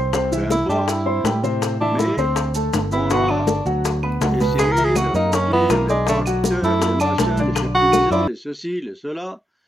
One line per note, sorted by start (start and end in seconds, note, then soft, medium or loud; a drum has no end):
0.00 0.63 C2 medium
0.00 0.10 C6 medium
0.13 0.29 C3 medium
0.13 0.29 C4 medium
0.13 0.29 C5 medium
0.13 high bongo medium
0.13 high conga soft
0.13 maracas medium
0.32 0.62 E3 medium
0.32 0.62 E4 medium
0.32 0.63 E5 medium
0.32 high conga soft
0.32 maracas medium
0.50 0.68 E4 medium
0.50 high bongo medium
0.50 high conga medium
0.50 maracas medium
0.68 1.20 G2 medium
0.68 1.00 G3 medium
0.68 0.89 D4 medium
0.68 1.00 G4 medium
0.68 1.00 G5 medium
0.68 high conga soft
0.68 maracas soft
0.88 1.43 E4 medium
0.88 high bongo medium
0.88 high conga soft
0.88 maracas medium
1.06 1.21 C4 medium
1.06 1.21 C5 medium
1.06 1.21 C6 medium
1.06 high conga soft
1.24 2.11 A2 medium
1.24 1.40 G3 medium
1.24 1.40 G4 medium
1.24 1.40 G5 medium
1.24 high bongo medium
1.24 low bongo medium
1.24 high conga medium
1.24 maracas medium
1.43 1.74 C3 medium
1.43 1.74 C4 medium
1.43 1.74 C5 medium
1.43 maracas soft
1.62 high bongo medium
1.62 high conga soft
1.62 maracas medium
1.81 2.11 E3 medium
1.81 2.00 D4 medium
1.81 2.11 E4 medium
1.81 2.12 E5 medium
1.81 high conga soft
1.99 2.17 E4 medium
1.99 high bongo medium
1.99 high conga medium
1.99 maracas medium
2.17 2.69 D2 medium
2.17 2.52 C4 medium
2.17 2.48 C4 medium
2.17 2.48 C5 medium
2.17 2.49 C6 medium
2.17 high bongo soft
2.17 high conga soft
2.17 maracas soft
2.36 high bongo medium
2.36 high conga soft
2.36 maracas medium
2.54 2.85 A3 medium
2.54 2.86 A4 medium
2.54 2.86 A5 medium
2.54 high bongo soft
2.54 high conga soft
2.54 maracas medium
2.73 3.60 G1 medium
2.73 high bongo medium
2.73 low bongo medium
2.73 high conga medium
2.73 maracas medium
2.92 3.07 B3 medium
2.92 3.13 E4 medium
2.92 3.08 B4 medium
2.92 3.08 B5 medium
2.92 high bongo soft
2.92 high conga soft
2.92 maracas soft
3.10 3.26 B2 medium
3.10 3.26 B3 medium
3.10 3.31 F#4 medium
3.10 3.26 B4 medium
3.10 high bongo medium
3.10 high conga soft
3.10 maracas medium
3.28 3.60 D3 medium
3.28 3.60 D4 medium
3.28 3.67 D4 medium
3.28 3.60 D5 medium
3.28 high conga soft
3.28 claves medium
3.47 high bongo medium
3.47 high conga medium
3.47 maracas medium
3.66 4.18 D2 medium
3.66 3.96 F#3 medium
3.66 3.97 F#4 medium
3.66 3.97 F#5 medium
3.66 high conga soft
3.66 maracas soft
3.84 high bongo medium
3.84 high conga soft
3.84 maracas medium
4.03 4.18 B3 medium
4.03 4.18 B4 medium
4.03 4.19 B5 medium
4.03 high conga soft
4.03 claves medium
4.21 5.08 C#2 medium
4.21 4.37 F#3 medium
4.21 4.37 F#4 medium
4.21 4.38 F#5 medium
4.21 high bongo medium
4.21 low bongo medium
4.21 high conga medium
4.21 maracas medium
4.40 4.71 B2 medium
4.40 4.71 B3 medium
4.40 4.71 B4 medium
4.40 high conga medium
4.40 maracas soft
4.58 4.73 G#4 medium
4.58 high bongo medium
4.58 high conga soft
4.58 claves medium
4.58 maracas medium
4.72 4.86 A#4 loud
4.77 5.08 E3 medium
4.77 5.08 E4 medium
4.77 5.08 E5 medium
4.77 high conga soft
4.77 maracas medium
4.85 4.99 G#4 medium
4.96 5.15 F#4 medium
4.96 high bongo medium
4.96 high conga medium
4.96 claves medium
4.96 maracas medium
5.14 5.66 F#2 medium
5.14 5.45 A#3 medium
5.14 5.36 D#4 medium
5.14 5.45 A#4 medium
5.14 5.45 A#5 medium
5.14 high bongo soft
5.14 high conga soft
5.14 maracas soft
5.33 5.52 C#4 medium
5.33 high bongo medium
5.33 high conga soft
5.33 maracas medium
5.51 5.82 E3 medium
5.51 5.73 B3 loud
5.51 5.82 E4 medium
5.51 5.82 E5 medium
5.51 high bongo soft
5.51 high conga soft
5.70 6.57 B1 loud
5.70 5.89 A#3 medium
5.70 high bongo medium
5.70 low bongo medium
5.70 high conga medium
5.70 claves medium
5.70 maracas medium
5.88 6.07 G#3 medium
5.88 6.04 D4 medium
5.88 6.04 D5 medium
5.88 6.05 D6 medium
5.88 high bongo soft
5.88 high conga soft
5.88 maracas soft
6.07 6.23 D3 medium
6.07 6.19 A3 medium
6.07 6.23 D4 medium
6.07 6.23 D5 medium
6.07 high bongo medium
6.07 high conga soft
6.07 maracas medium
6.26 6.57 F#3 medium
6.26 6.57 F#4 medium
6.26 6.57 F#5 medium
6.26 high conga soft
6.26 claves medium
6.26 maracas medium
6.44 high bongo medium
6.44 high conga medium
6.44 maracas medium
6.62 7.15 F#2 medium
6.62 6.94 A3 medium
6.62 6.98 E4 medium
6.62 6.94 A4 medium
6.62 6.94 A5 medium
6.62 high conga soft
6.62 maracas soft
6.82 high bongo medium
6.82 high conga soft
6.82 maracas medium
7.00 7.18 D4 medium
7.00 7.16 D4 medium
7.00 7.16 D5 medium
7.00 7.17 D6 medium
7.00 high conga soft
7.00 claves medium
7.00 maracas medium
7.18 8.06 B1 medium
7.18 7.35 A3 medium
7.18 7.35 A4 medium
7.18 7.35 A5 medium
7.18 high bongo medium
7.18 low bongo medium
7.18 high conga medium
7.18 maracas medium
7.37 7.69 D3 medium
7.37 7.69 D4 medium
7.37 7.69 D5 medium
7.37 high conga medium
7.37 maracas soft
7.55 high bongo medium
7.55 high conga soft
7.55 claves medium
7.55 maracas medium
7.74 8.05 F#3 medium
7.74 8.09 F#4 loud
7.74 8.06 F#4 medium
7.74 8.06 F#5 medium
7.74 high conga soft
7.92 high bongo medium
7.92 high conga medium
7.92 claves medium
7.92 maracas medium
8.11 8.28 F#2 medium
8.11 8.28 D4 medium
8.11 8.28 E4 medium
8.11 8.28 D5 medium
8.11 8.28 D6 medium
8.11 high bongo soft
8.11 high conga soft
8.11 maracas soft